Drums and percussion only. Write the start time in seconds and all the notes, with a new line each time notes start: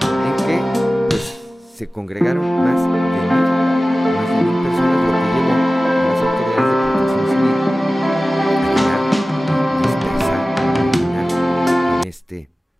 0.01 kick, closed hi-hat
0.38 closed hi-hat
0.75 closed hi-hat
1.11 kick, crash
8.76 snare
9.12 snare
9.29 high tom
9.48 high tom
9.84 mid tom
10.01 mid tom
10.21 mid tom
10.57 floor tom
10.75 floor tom
10.94 kick, closed hi-hat
11.29 closed hi-hat
11.67 closed hi-hat